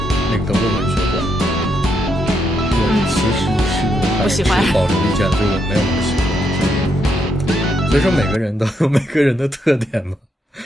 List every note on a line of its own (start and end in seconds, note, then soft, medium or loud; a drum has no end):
0.00 0.10 F#3 soft
0.00 0.11 A3 soft
0.00 0.11 F#4 soft
0.00 0.11 A4 medium
0.00 0.32 C#5 loud
0.10 0.31 F#1 loud
0.10 0.44 F#2 medium
0.10 0.33 F#2 loud
0.10 0.44 C#3 medium
0.10 0.33 C#3 loud
0.10 0.44 F#3 medium
0.10 0.33 F#3 loud
0.10 0.44 A3 medium
0.10 0.44 F#4 medium
0.10 0.43 A4 medium
0.10 kick loud
0.10 closed hi-hat medium
0.34 0.54 F#1 medium
0.34 0.51 F#2 medium
0.34 0.51 C#3 medium
0.44 0.54 F#3 soft
0.44 0.54 A3 soft
0.44 0.54 F#4 soft
0.44 0.55 A4 soft
0.53 0.75 A1 medium
0.53 0.65 F#2 medium
0.53 0.75 A2 medium
0.53 0.65 C#3 medium
0.53 0.76 E3 medium
0.53 0.66 F#3 medium
0.53 0.66 A3 medium
0.53 0.76 A3 loud
0.53 0.65 F#4 medium
0.53 0.64 A4 medium
0.53 0.76 C#5 medium
0.53 snare loud
0.53 closed hi-hat medium
0.65 1.09 F#3 soft
0.65 1.08 A3 soft
0.65 1.08 F#4 soft
0.65 1.06 A4 soft
0.76 0.97 F#1 medium
0.76 0.94 F#2 medium
0.76 0.94 C#3 medium
0.76 1.22 E5 medium
0.97 1.18 B1 medium
0.97 1.19 B2 loud
0.97 1.20 F#3 medium
0.97 1.20 B3 medium
0.97 kick loud
0.97 closed hi-hat medium
1.07 1.18 F#3 soft
1.07 1.19 A3 soft
1.07 1.19 F#4 medium
1.07 1.19 A4 medium
1.19 1.40 F#1 medium
1.19 1.37 F#2 medium
1.19 1.37 C#3 medium
1.19 1.40 F#3 medium
1.19 1.41 A3 medium
1.19 1.41 F#4 medium
1.19 1.42 A4 medium
1.19 1.40 D5 medium
1.19 snare soft
1.40 1.62 E2 loud
1.40 1.63 F#2 medium
1.40 1.63 C#3 medium
1.40 1.62 E3 medium
1.40 1.61 F#3 medium
1.40 1.63 A3 medium
1.40 1.62 B3 loud
1.40 1.63 E4 loud
1.40 1.63 F#4 medium
1.40 1.64 A4 medium
1.40 1.62 C#5 medium
1.40 snare loud
1.40 closed hi-hat medium
1.62 1.83 F#1 medium
1.62 1.80 F#2 medium
1.62 1.80 C#3 medium
1.62 1.74 F#3 medium
1.62 1.74 A3 medium
1.62 1.73 F#4 medium
1.62 1.72 A4 medium
1.62 1.85 C#5 medium
1.73 1.83 F#3 soft
1.73 1.82 A3 soft
1.73 1.83 F#4 soft
1.73 1.83 A4 medium
1.83 2.05 F#1 loud
1.83 2.17 F#2 medium
1.83 2.05 F#2 medium
1.83 2.17 C#3 medium
1.83 2.06 C#3 loud
1.83 2.17 F#3 medium
1.83 2.07 F#3 loud
1.83 2.17 A3 medium
1.83 2.16 F#4 medium
1.83 2.14 A4 medium
1.83 2.06 A4 medium
1.83 kick loud
1.83 closed hi-hat medium
2.07 2.27 F#1 medium
2.07 2.24 F#2 medium
2.07 2.24 C#3 medium
2.07 2.28 E4 loud
2.16 2.27 F#3 soft
2.16 2.28 A3 medium
2.16 2.28 F#4 soft
2.16 2.27 A4 medium
2.27 2.68 E1 loud
2.27 2.71 E2 loud
2.27 2.71 B2 loud
2.27 2.71 E3 medium
2.27 2.72 E3 loud
2.27 2.72 B3 medium
2.27 2.72 E4 medium
2.27 2.73 B4 medium
2.27 snare loud
2.27 closed hi-hat medium
2.58 2.72 E5 medium
2.71 3.12 F#1 medium
2.71 2.83 F#2 medium
2.71 3.15 F#2 medium
2.71 2.83 C#3 medium
2.71 3.14 C#3 loud
2.71 2.83 F#3 medium
2.71 3.16 F#3 loud
2.71 2.83 A3 medium
2.71 2.82 F#4 medium
2.71 2.81 A4 medium
2.71 2.89 B4 medium
2.71 kick loud
2.71 closed hi-hat medium
2.82 2.92 F#3 soft
2.82 2.92 A3 soft
2.82 2.94 F#4 soft
2.82 2.93 A4 medium
2.89 3.15 F#3 medium
2.89 3.02 A4 medium
2.94 3.15 A3 medium
2.94 3.16 F#4 medium
2.94 3.16 A4 medium
2.94 snare soft
3.02 3.16 E5 medium
3.15 3.36 C#2 medium
3.15 3.37 F#2 medium
3.15 3.36 C#3 medium
3.15 3.37 C#3 medium
3.15 3.38 F#3 medium
3.15 3.37 G#3 medium
3.15 3.38 A3 medium
3.15 3.37 C#4 loud
3.15 3.38 F#4 medium
3.15 3.38 A4 medium
3.15 3.30 B4 medium
3.15 snare loud
3.15 closed hi-hat medium
3.32 3.45 A4 medium
3.37 3.57 F#1 medium
3.37 3.55 F#2 medium
3.37 3.55 C#3 medium
3.37 3.49 F#3 medium
3.37 3.49 A3 medium
3.37 3.50 F#4 medium
3.42 3.48 A4 medium
3.47 4.30 F#4 loud
3.47 3.60 F#4 soft
3.47 3.60 A4 soft
3.51 3.59 F#3 soft
3.51 3.60 A3 soft
3.59 3.79 F#1 loud
3.59 3.80 F#2 medium
3.59 3.70 F#2 medium
3.59 3.81 C#3 loud
3.59 3.71 C#3 medium
3.59 3.81 F#3 loud
3.59 3.71 F#3 medium
3.59 3.71 A3 medium
3.59 3.70 F#4 medium
3.59 3.69 A4 medium
3.59 kick loud
3.59 closed hi-hat medium
3.70 3.93 F#3 soft
3.70 3.93 A3 soft
3.70 3.91 F#4 soft
3.70 3.91 A4 soft
3.80 4.00 F#1 medium
3.80 3.99 F#2 medium
3.80 3.99 C#3 medium
3.92 4.01 F#3 soft
3.92 4.02 A3 soft
3.92 4.03 F#4 soft
3.92 4.03 A4 soft
4.02 4.22 A1 loud
4.02 4.13 F#2 medium
4.02 4.23 A2 medium
4.02 4.13 C#3 medium
4.02 4.24 E3 loud
4.02 4.13 F#3 medium
4.02 4.14 A3 medium
4.02 4.24 A3 loud
4.02 4.13 F#4 medium
4.02 4.12 A4 medium
4.02 snare loud
4.02 closed hi-hat medium
4.13 4.58 F#3 soft
4.13 4.58 A3 soft
4.13 4.57 F#4 soft
4.13 4.56 A4 soft
4.24 4.44 F#1 medium
4.24 4.42 F#2 medium
4.24 4.42 C#3 medium
4.45 4.66 B1 medium
4.45 4.67 B2 medium
4.45 4.67 F#3 medium
4.45 4.67 B3 medium
4.45 kick loud
4.45 closed hi-hat medium
4.58 4.67 F#3 soft
4.58 4.69 A3 soft
4.58 4.68 F#4 medium
4.58 4.68 A4 medium
4.68 4.88 F#1 medium
4.68 4.85 F#2 medium
4.68 4.85 C#3 medium
4.68 4.90 F#3 medium
4.68 4.90 A3 medium
4.68 4.91 F#4 medium
4.68 4.90 A4 loud
4.68 4.91 A4 medium
4.89 5.09 E2 medium
4.89 5.11 F#2 medium
4.89 5.12 C#3 medium
4.89 5.10 E3 medium
4.89 5.09 F#3 medium
4.89 5.11 A3 medium
4.89 5.11 B3 medium
4.89 5.11 E4 medium
4.89 5.12 F#4 medium
4.89 5.12 A4 medium
4.89 snare loud
4.89 closed hi-hat medium
4.94 5.13 B4 medium
5.11 5.31 F#1 medium
5.11 5.28 F#2 medium
5.11 5.29 C#3 medium
5.11 5.22 F#3 medium
5.11 5.22 A3 medium
5.11 5.22 F#4 medium
5.11 5.22 A4 medium
5.11 5.33 C#5 medium
5.23 5.34 F#3 soft
5.23 5.34 A3 soft
5.23 5.33 F#4 soft
5.23 5.33 A4 soft
5.32 5.53 F#1 medium
5.32 5.53 F#2 loud
5.32 5.44 F#2 medium
5.32 5.54 C#3 loud
5.32 5.45 C#3 medium
5.32 5.54 F#3 loud
5.32 5.45 F#3 medium
5.32 5.45 A3 medium
5.32 5.43 F#4 medium
5.32 5.55 E5 medium
5.32 kick loud
5.32 closed hi-hat medium
5.36 5.43 A4 medium
5.44 5.67 F#3 soft
5.44 5.66 A3 soft
5.44 5.66 F#4 soft
5.44 5.65 A4 medium
5.55 5.75 F#1 medium
5.55 5.72 F#2 medium
5.55 5.72 C#3 medium
5.55 5.77 A5 loud
5.66 5.77 F#3 soft
5.66 5.78 A3 soft
5.66 5.77 F#4 medium
5.66 5.77 A4 medium
5.75 6.17 E1 medium
5.75 6.18 E2 medium
5.75 6.19 B2 loud
5.75 6.19 E3 loud
5.75 5.88 E3 medium
5.75 5.88 B3 medium
5.75 6.61 B5 medium
5.75 snare loud
5.75 closed hi-hat medium
5.80 5.89 E4 medium
5.80 5.87 B4 medium
5.88 6.21 B3 soft
5.88 6.21 E4 soft
5.88 6.20 B4 soft
6.18 6.59 F#1 medium
6.18 6.62 F#2 medium
6.18 6.31 F#2 medium
6.18 6.60 C#3 loud
6.18 6.31 C#3 medium
6.18 6.62 F#3 loud
6.18 6.31 F#3 medium
6.18 6.31 A3 medium
6.18 kick loud
6.18 closed hi-hat medium
6.23 6.31 F#4 medium
6.23 6.31 A4 medium
6.32 6.41 F#3 soft
6.32 6.41 A3 medium
6.32 6.42 F#4 medium
6.32 6.42 A4 medium
6.42 6.63 F#3 medium
6.42 6.63 A3 medium
6.42 6.64 F#4 medium
6.42 6.65 A4 medium
6.52 snare soft
6.61 6.83 C#2 medium
6.61 6.85 F#2 medium
6.61 6.83 C#3 medium
6.61 6.85 C#3 loud
6.61 6.84 F#3 medium
6.61 6.83 G#3 medium
6.61 6.84 C#4 medium
6.61 snare loud
6.61 closed hi-hat medium
6.65 6.85 A3 loud
6.65 6.86 F#4 medium
6.65 6.86 A4 loud
6.83 7.04 F#1 medium
6.83 7.01 F#2 medium
6.83 7.01 C#3 medium
6.83 6.96 F#3 medium
6.83 6.96 A3 medium
6.88 6.96 F#4 medium
6.88 6.94 A4 medium
6.95 7.07 F#3 soft
6.95 7.06 A3 soft
6.95 7.07 F#4 medium
6.95 7.06 A4 medium
7.03 7.26 F#1 loud
7.03 7.25 F#2 loud
7.03 7.17 F#2 medium
7.03 7.25 C#3 loud
7.03 7.17 C#3 medium
7.03 7.27 F#3 loud
7.03 7.17 A3 medium
7.03 kick loud
7.03 closed hi-hat medium
7.08 7.18 F#3 medium
7.08 7.18 F#4 medium
7.08 7.17 A4 loud
7.18 7.41 F#3 soft
7.18 7.40 A3 medium
7.18 7.39 F#4 medium
7.18 7.38 A4 medium
7.26 7.48 F#1 medium
7.26 7.44 F#2 medium
7.26 7.44 C#3 medium
7.40 7.50 F#3 soft
7.40 7.50 A3 soft
7.40 7.50 F#4 soft
7.40 7.50 A4 medium
7.47 7.70 A1 loud
7.47 7.60 F#2 medium
7.47 7.69 A2 medium
7.47 7.61 C#3 medium
7.47 7.70 E3 loud
7.47 7.61 F#3 medium
7.47 7.70 A3 loud
7.47 7.61 A3 medium
7.47 7.63 A5 loud
7.47 snare loud
7.47 closed hi-hat medium
7.52 7.60 F#4 medium
7.52 7.59 A4 medium
7.60 8.05 F#3 soft
7.60 8.05 A3 soft
7.60 8.04 F#4 soft
7.60 8.03 A4 soft
7.60 7.78 F#5 medium
7.70 7.91 F#1 medium
7.70 7.88 F#2 medium
7.70 7.88 C#3 medium
7.79 7.92 E5 medium
7.90 8.12 B1 medium
7.90 8.12 B2 medium
7.90 8.13 F#3 medium
7.90 8.13 B3 medium
7.90 8.07 A5 medium
7.90 kick loud
7.90 closed hi-hat medium
8.04 8.13 F#3 soft
8.04 8.15 A3 soft
8.04 8.15 F#4 medium
8.04 8.15 A4 medium
8.04 8.21 F#5 medium
8.13 8.34 F#1 medium
8.13 8.31 F#2 medium
8.13 8.31 C#3 medium
8.13 8.36 F#3 medium
8.13 8.37 A3 medium
8.13 snare soft
8.17 8.37 F#4 medium
8.17 8.37 A4 medium
8.22 8.36 E5 medium